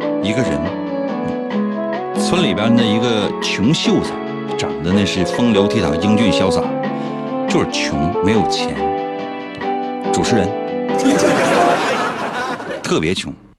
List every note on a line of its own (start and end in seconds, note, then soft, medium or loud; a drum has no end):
0.00 0.39 B1 medium
0.00 0.63 B2 medium
0.00 0.40 E3 medium
0.00 0.41 A3 medium
0.00 1.49 A3 medium
0.00 0.41 D4 soft
0.00 0.26 D4 medium
0.00 1.49 E4 medium
0.00 3.18 C#5 medium
0.00 1.49 D5 medium
0.00 cross-stick medium
0.00 closed hi-hat soft
0.00 shaker soft
0.23 0.70 E4 medium
0.23 closed hi-hat soft
0.23 shaker medium
0.44 0.63 F#2 medium
0.44 1.04 E3 medium
0.44 1.05 A3 medium
0.44 1.05 D4 medium
0.44 kick soft
0.44 closed hi-hat soft
0.44 shaker soft
0.65 0.85 F#2 loud
0.65 1.48 F#2 medium
0.65 kick medium
0.65 cross-stick medium
0.65 closed hi-hat medium
0.65 shaker medium
0.69 0.90 D4 medium
0.87 1.13 C#4 medium
0.87 closed hi-hat soft
0.87 shaker soft
1.08 1.35 E3 soft
1.08 1.35 A3 soft
1.08 1.52 B3 medium
1.08 1.36 D4 medium
1.08 closed hi-hat soft
1.08 shaker medium
1.29 kick soft
1.29 closed hi-hat soft
1.29 shaker soft
1.50 2.10 C#2 medium
1.50 2.34 C#3 soft
1.50 1.93 G#3 medium
1.50 1.93 B3 medium
1.50 3.20 B3 medium
1.50 2.77 E4 medium
1.50 1.93 E4 medium
1.50 2.78 G#4 medium
1.50 kick medium
1.50 cross-stick medium
1.50 closed hi-hat medium
1.50 shaker medium
1.71 1.98 E4 medium
1.71 closed hi-hat soft
1.71 shaker soft
1.93 cross-stick medium
1.93 closed hi-hat soft
1.93 shaker medium
1.97 2.41 F#4 medium
2.14 2.34 G#1 loud
2.14 2.75 G#3 medium
2.14 2.75 B3 medium
2.14 2.76 E4 medium
2.14 kick soft
2.14 closed hi-hat soft
2.14 shaker soft
2.35 2.55 G#1 loud
2.35 2.76 G#2 medium
2.35 kick medium
2.35 closed hi-hat medium
2.35 shaker medium
2.40 2.62 E4 medium
2.56 2.76 G#1 medium
2.56 2.83 C#4 medium
2.56 closed hi-hat soft
2.56 shaker soft
2.78 3.18 C#2 medium
2.78 3.06 A3 medium
2.78 3.06 B3 soft
2.78 3.23 B3 medium
2.78 3.06 F4 medium
2.78 3.21 F4 medium
2.78 3.21 A4 medium
2.78 cross-stick medium
2.78 closed hi-hat soft
2.78 shaker medium
2.99 kick soft
2.99 closed hi-hat soft
2.99 shaker soft
3.20 3.81 F#2 medium
3.20 4.04 F#3 medium
3.20 3.63 A3 medium
3.20 6.59 A3 medium
3.20 3.63 E4 medium
3.20 4.90 F#4 medium
3.20 3.63 G#4 medium
3.20 6.59 G#4 medium
3.20 4.90 E5 medium
3.20 kick medium
3.20 closed hi-hat medium
3.20 shaker medium
3.42 cross-stick medium
3.42 closed hi-hat soft
3.42 shaker soft
3.63 closed hi-hat soft
3.63 shaker medium
3.84 4.04 C#2 loud
3.84 4.45 A3 medium
3.84 4.45 E4 medium
3.84 4.45 G#4 medium
3.84 kick soft
3.84 closed hi-hat soft
3.84 shaker soft
4.05 4.26 C#2 loud
4.05 4.89 C#3 medium
4.05 kick medium
4.05 cross-stick medium
4.05 closed hi-hat medium
4.05 shaker medium
4.26 4.87 C#2 medium
4.26 closed hi-hat soft
4.26 shaker soft
4.48 4.76 A3 medium
4.48 4.76 E4 medium
4.48 4.76 G#4 medium
4.48 closed hi-hat soft
4.48 shaker medium
4.69 kick soft
4.69 closed hi-hat soft
4.69 shaker soft
4.91 5.51 A1 medium
4.91 5.13 E3 medium
4.91 5.74 A3 medium
4.91 5.34 C#4 medium
4.91 5.34 G#4 medium
4.91 6.60 B4 medium
4.91 5.34 B4 medium
4.91 6.61 C#5 medium
4.91 kick medium
4.91 cross-stick medium
4.91 closed hi-hat medium
4.91 shaker medium
5.12 5.39 F3 medium
5.12 closed hi-hat soft
5.12 shaker soft
5.34 cross-stick medium
5.34 closed hi-hat soft
5.34 shaker medium
5.38 5.56 F#3 medium
5.55 5.75 E2 loud
5.55 5.82 G#3 medium
5.55 6.16 C#4 medium
5.55 6.16 G#4 medium
5.55 6.16 B4 medium
5.55 kick soft
5.55 closed hi-hat soft
5.55 shaker soft
5.76 5.96 E2 medium
5.76 6.60 E3 medium
5.76 kick medium
5.76 closed hi-hat soft
5.76 shaker medium
5.80 6.00 A3 medium
5.98 6.58 E2 medium
5.98 6.25 B3 loud
5.98 closed hi-hat soft
5.98 shaker soft
6.19 6.47 C#4 medium
6.19 6.47 G#4 soft
6.19 6.47 B4 medium
6.19 cross-stick medium
6.19 closed hi-hat soft
6.19 shaker medium
6.24 6.43 C#4 medium
6.41 kick soft
6.41 closed hi-hat soft
6.41 shaker soft
6.45 6.68 B3 medium
6.61 7.22 D2 medium
6.61 7.45 D3 soft
6.61 8.30 A3 medium
6.61 6.74 A3 medium
6.61 6.74 C4 medium
6.61 8.31 F4 medium
6.61 6.75 F4 medium
6.61 8.30 C5 medium
6.61 11.70 D5 medium
6.61 kick medium
6.61 closed hi-hat medium
6.61 shaker medium
6.67 6.86 C4 medium
6.83 7.44 A3 medium
6.83 7.44 C4 medium
6.83 7.44 F4 medium
6.83 cross-stick medium
6.83 closed hi-hat soft
6.83 shaker soft
6.88 7.11 E3 medium
7.05 closed hi-hat soft
7.05 shaker medium
7.09 7.32 A3 medium
7.26 7.46 A1 medium
7.26 kick soft
7.26 closed hi-hat soft
7.26 shaker soft
7.30 7.53 C4 medium
7.47 7.67 A1 medium
7.47 8.31 A2 medium
7.47 7.87 A3 medium
7.47 7.71 B3 medium
7.47 7.87 C4 medium
7.47 7.87 F4 medium
7.47 kick soft
7.47 cross-stick medium
7.47 closed hi-hat medium
7.47 shaker medium
7.69 8.29 A1 medium
7.69 7.95 D4 medium
7.69 closed hi-hat soft
7.69 shaker soft
7.90 8.30 A3 soft
7.90 8.30 C4 soft
7.90 8.30 F4 medium
7.90 8.13 F4 medium
7.90 closed hi-hat soft
7.90 shaker medium
8.12 8.39 A4 medium
8.12 kick soft
8.12 closed hi-hat soft
8.12 shaker soft
8.33 8.93 E2 medium
8.33 9.16 E3 medium
8.33 8.61 B3 soft
8.33 10.02 B3 medium
8.33 8.61 D4 medium
8.33 10.02 G4 medium
8.33 8.61 G4 medium
8.33 10.02 E5 medium
8.33 kick medium
8.33 cross-stick medium
8.33 closed hi-hat medium
8.33 shaker medium
8.38 8.57 G4 medium
8.55 8.69 B3 medium
8.55 closed hi-hat soft
8.55 shaker soft
8.76 9.58 B3 medium
8.76 9.58 D4 medium
8.76 9.58 G4 medium
8.76 cross-stick medium
8.76 closed hi-hat soft
8.76 shaker medium
8.97 9.17 B1 medium
8.97 kick soft
8.97 closed hi-hat soft
8.97 shaker soft
9.18 9.38 B1 loud
9.18 10.02 B2 medium
9.18 kick medium
9.18 closed hi-hat medium
9.18 shaker medium
9.39 9.99 B1 medium
9.39 closed hi-hat soft
9.39 shaker soft
9.61 10.01 B3 medium
9.61 10.01 D4 medium
9.61 10.01 G4 medium
9.61 cross-stick medium
9.61 closed hi-hat soft
9.61 shaker medium
9.82 kick soft
9.82 closed hi-hat soft
9.82 shaker soft
10.03 10.64 E2 medium
10.03 10.87 E3 medium
10.03 10.22 B3 medium
10.03 10.22 D4 medium
10.03 10.22 G4 medium
10.03 11.75 B4 medium
10.03 11.72 E5 medium
10.03 kick medium
10.03 closed hi-hat medium
10.03 shaker medium
10.24 10.51 G#3 medium
10.24 10.86 B3 medium
10.24 10.86 D4 medium
10.24 10.86 G4 medium
10.24 cross-stick medium
10.24 closed hi-hat soft
10.24 shaker soft
10.45 closed hi-hat soft
10.45 shaker medium
10.50 10.69 A3 medium
10.67 10.87 G2 loud
10.67 10.95 B3 medium
10.67 kick soft
10.67 closed hi-hat soft
10.67 shaker soft
10.88 11.09 G2 loud
10.88 11.72 E3 medium
10.88 11.31 B3 medium
10.88 11.32 D4 medium
10.88 11.32 G4 medium
10.88 kick medium
10.88 cross-stick medium
10.88 closed hi-hat medium
10.88 shaker medium
10.93 11.13 C4 medium
11.10 11.70 G2 medium
11.10 closed hi-hat soft
11.10 shaker soft
11.15 11.39 D4 medium
11.31 closed hi-hat soft
11.31 shaker medium
11.37 11.56 E4 medium
11.53 11.75 C4 medium
11.53 11.75 G4 medium
11.53 11.75 B4 medium
11.53 kick soft
11.53 closed hi-hat soft
11.53 shaker soft
11.57 11.75 F4 loud